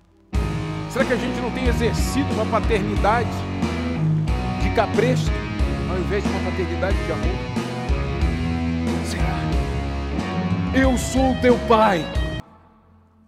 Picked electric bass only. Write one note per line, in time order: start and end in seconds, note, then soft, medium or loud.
0.34 0.96 G#1 medium
0.99 1.61 B1 medium
1.65 1.96 D#2 medium
1.98 2.60 F#2 medium
2.64 2.94 G#1 medium
2.96 3.58 F#1 loud
3.62 3.92 E2 loud
3.94 4.25 G#1 medium
4.28 4.58 B1 medium
4.60 4.91 F#2 medium
4.94 5.24 G#1 medium
5.26 5.57 G#2 loud
5.59 6.20 C#2 loud
6.25 6.86 E2 loud
6.90 7.20 G#2 medium
7.23 7.84 B2 loud
7.88 8.19 C#2 medium
8.21 9.15 E2 loud
9.20 9.50 D#2 medium
9.53 10.14 C#2 loud
10.18 10.79 F#2 medium
10.84 11.09 C#2 medium
11.16 11.42 E2 medium
11.48 11.75 C#2 medium
11.82 12.08 A#1 medium
12.15 12.40 G#1 medium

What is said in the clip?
Será que a gente não tem exercido uma paternidade de cabresto, ao invés de uma paternidade de amor? Será? Eu sou o teu pai.